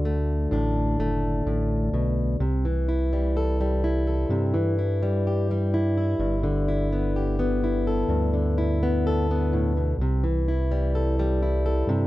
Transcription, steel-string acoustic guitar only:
0.00 2.41 D2 medium
0.00 2.40 D3 medium
0.00 2.35 F#4 medium
0.05 0.99 A3 medium
0.51 1.46 A2 medium
0.51 2.35 D4 medium
1.00 2.35 A3 medium
1.47 1.93 A2 medium
1.94 2.40 B2 medium
2.40 2.64 C3 medium
2.65 4.53 E3 medium
2.89 3.84 E4 medium
3.13 3.60 G3 soft
3.37 4.06 A4 medium
3.61 5.02 G3 medium
3.84 4.78 E4 medium
4.07 5.25 A4 soft
4.30 4.54 C3 medium
4.54 6.43 E3 medium
4.79 5.74 E4 medium
5.03 5.50 G3 medium
5.27 5.97 G4 medium
5.51 6.92 G3 medium
5.74 5.97 E4 medium
5.97 6.68 E4 medium
6.20 8.08 G2 medium
6.43 8.32 D3 medium
6.68 7.63 E4 medium
6.92 7.38 B3 medium
7.16 7.87 G4 medium
7.39 8.80 B3 medium
7.64 8.57 E4 medium
7.87 9.04 A4 medium
8.09 9.93 G2 medium
8.33 9.99 D3 medium
8.58 9.93 E4 medium
8.83 9.29 B3 medium
9.07 9.94 A4 medium
9.31 9.94 B3 medium
9.53 9.76 A2 medium
9.77 9.99 B2 medium
10.01 10.23 C3 medium
10.24 12.07 E3 medium
10.48 11.41 E4 medium
10.71 11.18 G3 medium
10.95 11.65 A4 medium
11.19 12.07 G3 medium
11.42 12.07 E4 medium
11.66 12.07 A4 medium
11.89 12.07 C3 medium

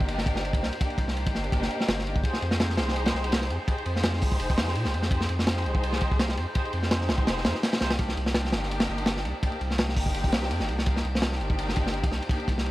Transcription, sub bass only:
0.00 0.25 G1 loud
0.26 0.64 G1 medium
0.62 0.71 C2 medium
0.98 1.36 C2 loud
1.34 1.51 G1 loud
1.52 1.69 G1 loud
1.88 2.23 G1 medium
2.42 2.79 F2 loud
2.78 3.13 C2 loud
3.14 3.51 C2 medium
3.50 3.59 F2 medium
3.86 4.24 F2 loud
4.22 4.38 C2 loud
4.40 4.59 F1 loud
4.58 4.77 F2 medium
4.76 4.87 A#2 loud
4.85 4.95 C2 loud
4.94 5.28 F2 loud
5.29 5.67 F2 loud
5.65 6.00 C2 loud
6.02 6.39 C2 medium
6.38 6.46 F2 medium
6.73 7.11 F2 loud
7.09 7.26 C2 loud
7.27 7.47 F1 loud
7.45 7.54 F2 medium
7.81 8.16 C2 medium
8.17 8.54 C2 loud
8.53 8.88 G1 loud
8.89 9.26 G1 medium
9.25 9.34 C2 medium
9.61 9.98 C2 loud
9.97 10.13 G1 loud
10.15 10.34 G1 loud
10.33 10.52 C2 medium
10.51 10.62 F2 loud
10.60 10.70 G1 loud
10.69 11.03 C2 loud
11.05 11.42 C2 loud
11.40 11.75 G1 loud
11.77 12.14 G1 medium
12.12 12.21 C2 medium
12.48 12.71 C2 loud

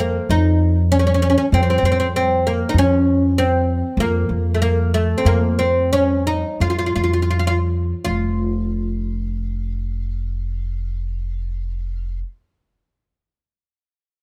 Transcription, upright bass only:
0.00 0.17 F2 medium
0.29 1.35 F2 medium
1.52 1.79 F2 loud
1.83 2.62 F2 medium
2.74 3.81 F2 medium
3.97 4.25 F2 loud
4.29 5.12 F2 medium
5.25 6.42 F2 medium
6.60 6.91 F2 medium
6.96 7.92 F2 medium
8.06 12.21 F1 medium

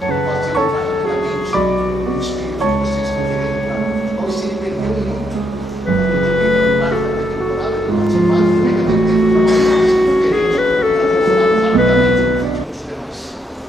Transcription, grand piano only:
0.00 1.50 F#2 soft
0.00 0.53 A4 medium
0.00 0.53 F#5 medium
0.00 0.55 A5 medium
0.09 0.85 C#3 soft
0.55 1.34 C#4 soft
0.55 1.50 C#5 medium
0.55 1.50 A5 medium
0.55 1.53 C#6 medium
1.04 1.54 F#4 soft
1.53 2.57 B1 soft
1.53 2.56 D5 medium
1.53 2.56 B5 medium
1.53 2.59 D6 medium
2.06 2.56 B3 soft
2.06 2.56 F#4 soft
2.60 4.76 C#2 soft
2.60 5.30 C#5 medium
2.60 5.30 A5 medium
2.60 5.34 C#6 medium
3.18 4.05 C#3 soft
3.74 4.58 A3 soft
4.26 4.79 F#4 soft
4.78 5.85 C#2 soft
5.35 5.85 G#3 soft
5.35 5.85 G#4 soft
5.87 7.87 F#1 medium
5.87 7.88 F#2 soft
6.14 6.56 C#3 soft
6.40 6.82 A3 soft
6.66 7.07 C#3 soft
6.91 7.32 F#4 soft
7.17 7.57 A4 soft
7.40 7.81 F#4 soft
7.65 7.90 A4 soft
7.89 8.85 G#2 medium
8.14 8.54 F3 soft
8.38 8.78 G#3 soft
8.63 8.88 B3 medium
8.87 11.69 A1 medium
8.87 11.70 A2 medium
9.13 9.51 A3 soft
9.35 9.74 F#3 soft
9.59 9.98 C#4 soft
9.82 10.22 F#4 medium
10.07 10.47 C#4 medium
10.31 10.71 F#4 soft
10.54 10.94 C#4 soft
10.79 11.18 F#4 soft
11.03 11.41 C#4 medium
11.27 11.65 F#3 soft
11.51 11.74 A3 soft
11.74 12.64 B1 medium
11.74 12.64 B2 medium
11.96 12.33 B3 medium
12.18 12.56 F#3 soft
12.42 12.64 D4 soft

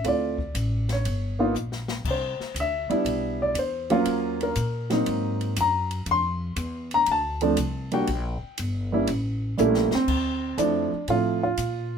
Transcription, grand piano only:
0.04 0.36 A3 medium
0.04 0.36 C4 medium
0.04 0.36 E4 soft
0.04 0.36 F4 medium
0.04 0.87 D5 medium
0.92 1.53 C#5 medium
1.39 1.53 A#3 medium
1.39 1.53 B3 medium
1.39 1.54 D#4 medium
1.39 1.54 F4 medium
2.10 2.55 C5 medium
2.60 3.39 E5 loud
2.90 3.52 G3 medium
2.90 3.53 B3 medium
2.90 3.53 D4 medium
2.90 3.53 E4 medium
3.42 3.56 D5 loud
3.59 4.38 C5 medium
3.90 4.53 F#3 medium
3.90 4.53 A#3 medium
3.90 4.53 C#4 medium
3.90 4.54 F4 loud
4.43 5.04 A#4 medium
4.90 5.53 F#3 medium
4.90 5.53 A#3 medium
4.90 5.54 C4 medium
4.90 5.54 D#4 medium
5.61 6.05 A#5 loud
6.11 6.90 C6 loud
6.94 7.08 A#5 loud
7.11 7.90 A5 loud
7.42 7.56 F3 medium
7.42 7.56 A3 medium
7.42 7.56 C4 medium
7.42 7.56 D4 medium
7.92 8.06 G3 medium
7.92 8.06 A#3 medium
7.92 8.06 D4 medium
7.92 8.07 F#4 medium
7.92 8.55 G5 medium
8.92 9.06 G3 medium
8.92 9.07 A#3 medium
8.92 9.07 C#4 medium
8.92 9.07 E4 medium
9.57 9.89 G3 medium
9.57 9.91 A3 medium
9.57 9.89 A#3 medium
9.57 9.90 C#4 medium
9.57 9.90 E4 medium
9.95 10.56 C4 loud
10.58 10.89 F3 medium
10.58 10.89 A3 medium
10.58 10.90 C4 medium
10.58 11.05 D4 medium
10.58 10.90 E4 medium
11.09 11.40 F3 medium
11.09 11.40 A3 medium
11.09 11.40 C4 medium
11.09 11.40 E4 medium
11.09 11.42 F4 loud
11.43 11.97 F4 medium

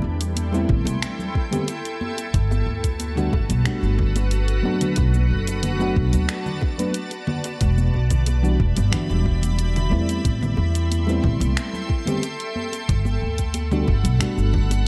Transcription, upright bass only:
0.04 0.64 E2 medium
0.69 0.83 A1 medium
0.87 0.99 C2 medium
2.34 2.61 G1 medium
2.66 3.27 D2 medium
3.33 3.47 G1 medium
3.50 3.62 B1 medium
3.83 4.59 G1 medium
4.98 5.24 B1 medium
5.30 5.91 F#1 medium
5.97 6.10 B1 medium
6.14 6.26 D2 medium
7.61 7.88 E1 medium
7.94 8.55 B1 medium
8.60 8.74 E1 medium
8.77 8.90 G1 medium
9.10 9.93 E1 medium
9.92 10.18 E2 medium
10.25 10.52 A1 medium
10.58 11.19 E2 medium
11.24 11.38 A1 medium
11.41 11.53 C2 medium
12.89 13.15 G1 medium
13.22 13.83 D2 medium
13.88 14.02 G1 medium
14.05 14.17 B1 medium
14.38 14.87 G1 medium

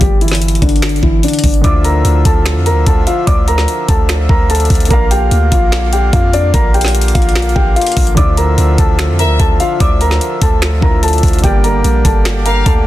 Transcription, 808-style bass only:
0.01 0.60 G1 loud
0.62 1.01 G1 loud
1.03 1.22 G1 loud
1.44 1.63 G1 loud
1.64 2.03 D2 loud
2.05 2.24 D2 loud
2.25 2.57 D2 loud
2.56 2.73 F2 loud
2.71 2.86 D2 loud
2.87 3.06 D2 loud
3.27 3.66 D2 loud
3.89 4.28 D2 loud
4.29 4.68 D2 loud
4.70 4.90 D2 loud
4.91 5.30 A#1 loud
5.31 5.51 D2 loud
5.52 6.11 A#1 loud
6.13 6.52 F2 loud
6.54 7.13 A#1 loud
7.15 7.54 A#1 loud
7.56 7.75 A#1 loud
7.97 8.16 A#1 loud
8.17 8.56 D2 loud
8.58 8.78 D2 loud
8.78 9.10 D2 loud
9.09 9.26 F2 loud
9.24 9.39 D2 loud
9.40 9.59 D2 loud
9.80 10.20 D2 loud
10.42 10.81 D2 loud
10.82 11.22 D2 loud
11.23 11.43 D2 loud
11.44 11.83 G1 loud
11.84 12.04 A#1 loud
12.05 12.64 G1 loud
12.66 12.87 D2 loud

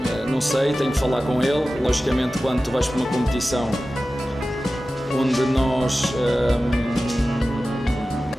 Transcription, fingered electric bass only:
0.05 0.14 A1 medium
0.28 0.98 D3 medium
0.96 1.06 D2 medium
1.19 1.47 D2 medium
1.54 1.72 D2 medium
1.78 2.12 D2 medium
2.12 2.21 F#2 medium
2.35 2.44 A1 medium
2.58 3.28 D3 medium
3.27 3.36 C#2 medium
3.50 3.78 C#2 medium
3.85 4.04 C#2 medium
4.09 4.43 C#2 medium
4.42 4.51 G#1 medium
4.65 4.75 B1 medium
4.88 5.59 C#3 medium
5.57 5.67 C#2 medium
5.81 6.08 C#2 medium
6.15 6.33 C#2 medium
6.38 6.74 C#2 medium
6.72 6.82 G#1 medium
6.95 7.04 B1 medium
7.18 7.89 C#3 loud
7.87 7.96 D2 medium
8.10 8.34 D2 medium

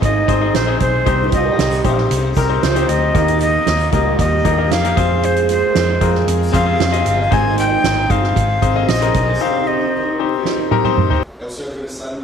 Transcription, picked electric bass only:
0.02 0.24 G#1 medium
0.28 0.50 G#1 medium
0.55 0.76 A#1 medium
0.81 1.02 B1 medium
1.07 1.49 C2 medium
1.59 1.80 C2 medium
1.85 2.06 A#1 medium
2.11 2.32 C2 medium
2.37 2.58 C2 medium
2.63 2.84 C#2 medium
2.89 3.10 D2 medium
3.15 3.58 D#2 medium
3.67 3.88 D#2 medium
3.93 4.14 C#2 medium
4.19 4.40 D#2 medium
4.45 4.72 D#2 medium
4.72 4.93 F2 medium
4.97 5.61 F2 medium
5.76 5.97 F2 medium
6.01 6.23 F2 medium
6.28 6.49 F2 medium
6.54 6.75 F2 medium
6.80 7.01 F2 medium
7.06 7.27 G1 medium
7.32 7.75 G#1 medium
7.84 8.06 G#1 medium
8.10 8.32 G1 medium
8.36 8.58 G#1 medium
8.62 8.84 G#1 medium
8.89 9.10 A#1 medium
9.15 9.36 B1 medium

